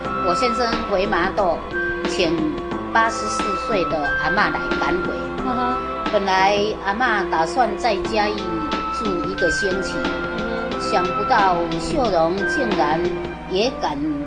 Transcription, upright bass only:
X:1
M:4/4
L:1/16
Q:"Swing 16ths" 1/4=90
K:C
V:1 name="Upright bass" clef=bass
C,,4 z3 A,,, G,,,2 z4 G,,, z | A,,,4 z2 D,,4 D,,2 z2 D,, z | C,,4 z3 A,,, z8 | A,,,4 z2 D,,4 D,,2 z2 D,, z |
C,,4 z3 A,,, G,,,2 z4 G,,, z |]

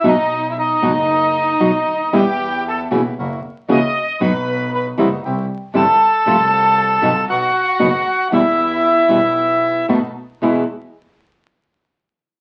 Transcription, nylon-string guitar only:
X:1
M:4/4
L:1/8
Q:1/4=116
K:Em
V:1 name="Nylon-string guitar"
[B,,F,B,^DF] z2 [B,,F,B,DF] z2 [B,,F,B,DF] z | [B,,E,G,B,E] z2 [^C,E,^A,^CF] z2 [C,E,A,CF] z | [B,,F,B,^DF] z2 [C,E,G,CE] z2 [C,E,G,CE] z | [C,=F,A,C=F] z2 [B,,^F,B,^D^F] z2 [B,,F,B,DF] z |
[B,,E,G,B,E] z2 [B,,E,G,B,E] z2 [B,,^D,A,B,F] z | [E,,B,,E,^G,B,E] z6 z |]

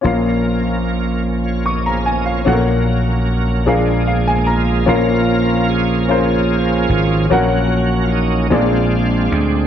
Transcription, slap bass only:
X:1
M:6/8
L:1/8
Q:3/8=50
K:Bbm
V:1 name="Slap bass" clef=bass
B,,,6 | B,,,3 B,,,3 | B,,,4- B,,, A,,, | B,,,3 B,,,2 =D,, |]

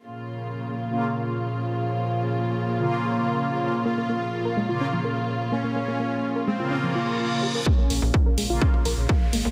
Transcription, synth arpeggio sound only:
X:1
M:4/4
L:1/16
Q:1/4=126
K:Bbm
V:1 name="Synth arpeggio sound"
z16 | z16 | B, B, B, z2 B A, F D F, B z3 B, B, | B, B, B, z2 B A, F D F, F z3 =G B |
B, B, B, z2 B A, F D F, B z3 B, B, |]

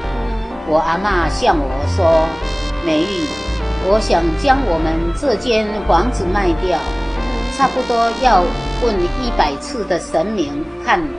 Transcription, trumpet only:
X:1
M:4/4
L:1/8
Q:"Swing 16ths" 1/4=101
K:Eblyd
V:1 name="Trumpet"
B z4 z B2 | c c3 A G2 B- | B z4 z B2 | c2 B2 A2 G F |]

